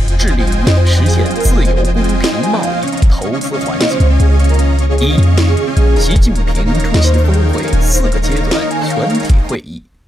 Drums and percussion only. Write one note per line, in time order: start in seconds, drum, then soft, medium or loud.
0.08 closed hi-hat medium
0.28 closed hi-hat medium
0.47 closed hi-hat medium
0.52 closed hi-hat medium
0.67 snare loud
0.67 closed hi-hat medium
0.87 closed hi-hat medium
1.06 closed hi-hat medium
1.26 closed hi-hat medium
1.31 closed hi-hat medium
1.36 closed hi-hat medium
1.40 closed hi-hat medium
1.45 closed hi-hat medium
1.65 closed hi-hat medium
1.85 closed hi-hat medium
2.04 closed hi-hat medium
2.09 closed hi-hat medium
2.24 snare loud
2.24 closed hi-hat medium
2.43 closed hi-hat medium
2.63 closed hi-hat medium
2.83 closed hi-hat medium
2.88 closed hi-hat medium
2.92 closed hi-hat medium
2.97 closed hi-hat medium
3.02 kick loud
3.02 closed hi-hat medium
3.22 closed hi-hat medium
3.41 closed hi-hat medium
3.61 closed hi-hat soft
3.66 closed hi-hat medium
3.81 snare loud
3.81 closed hi-hat medium
4.00 closed hi-hat medium
4.20 closed hi-hat medium
4.39 closed hi-hat soft
4.44 closed hi-hat medium
4.49 closed hi-hat soft
4.54 closed hi-hat medium
4.59 closed hi-hat medium
4.79 closed hi-hat medium
4.98 closed hi-hat medium
5.18 closed hi-hat soft
5.23 closed hi-hat medium
5.37 snare loud
5.37 closed hi-hat medium
5.57 closed hi-hat medium
5.77 closed hi-hat medium
5.96 closed hi-hat soft
6.01 closed hi-hat medium
6.06 closed hi-hat soft
6.11 closed hi-hat medium
6.16 kick loud
6.16 closed hi-hat medium
6.36 closed hi-hat medium
6.55 closed hi-hat medium
6.75 closed hi-hat soft
6.80 closed hi-hat medium
6.94 snare loud
6.94 closed hi-hat medium
7.14 closed hi-hat medium
7.34 closed hi-hat medium
7.53 closed hi-hat soft
7.58 closed hi-hat medium
7.63 closed hi-hat soft
7.68 closed hi-hat medium
7.73 closed hi-hat medium
7.92 closed hi-hat medium
8.12 closed hi-hat medium
8.32 closed hi-hat medium
8.37 closed hi-hat medium
8.51 snare loud
8.51 closed hi-hat medium
8.71 closed hi-hat medium
8.90 closed hi-hat medium
9.10 closed hi-hat soft
9.15 closed hi-hat medium
9.20 closed hi-hat soft
9.25 closed hi-hat medium
9.29 kick loud
9.29 closed hi-hat medium
9.49 closed hi-hat medium